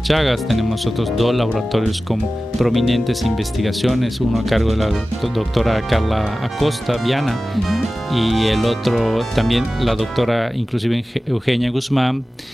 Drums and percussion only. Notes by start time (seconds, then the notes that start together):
0.03 ride
0.16 kick, ride
0.37 ride
0.50 kick, snare, hi-hat pedal, ride
0.71 ride
0.84 kick, ride
1.18 kick, snare, hi-hat pedal, ride
1.51 kick, ride
1.86 kick, snare, hi-hat pedal, ride
2.20 kick, ride
2.54 kick, snare, hi-hat pedal, ride
2.74 ride
2.87 kick, ride
3.21 kick, snare, hi-hat pedal, ride
3.42 ride
3.55 kick, ride
3.89 kick, snare, hi-hat pedal, ride
4.09 ride
4.34 snare
4.45 snare
4.56 snare, hi-hat pedal
4.68 snare
4.80 snare
4.91 kick, crash
5.11 snare, ride
5.24 hi-hat pedal
5.45 kick, ride
5.59 kick, ride
5.93 kick, hi-hat pedal, ride
6.26 kick, ride
6.60 kick, hi-hat pedal, ride
6.81 snare, ride
6.94 kick, ride
7.28 kick, hi-hat pedal, ride
7.62 kick, ride
7.83 snare, ride
7.96 hi-hat pedal
8.30 kick, ride
8.51 kick
8.63 kick, hi-hat pedal, ride
8.84 snare, ride
8.97 kick, ride
9.31 kick, hi-hat pedal, ride
9.52 ride
9.65 kick, ride
9.99 kick, hi-hat pedal, ride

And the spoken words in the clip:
Chagas. Tenemos otros dos laboratorios con prominentes investigaciones, uno a cargo de la doctora Carla Acosta Viana y el otro también la doctora inclusive Eugenia Guzmán